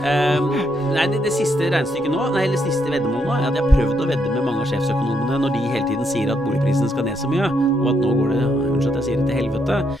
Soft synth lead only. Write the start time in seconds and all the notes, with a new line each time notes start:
0.06 F#4
0.47 G#4
1.29 A4
1.71 B4
7.55 F#4
8.39 G#4
8.79 B4
9.20 C#5
9.61 D#5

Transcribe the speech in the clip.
Um, nei, det, det siste regnestykket nå, nei, eller siste veddemålet nå, er at jeg har prøvd å vedde med mange av sjefsøkonomene når de hele tiden sier at boligprisene skal ned så mye, og at nå går det Unnskyld at jeg sier det til helvete,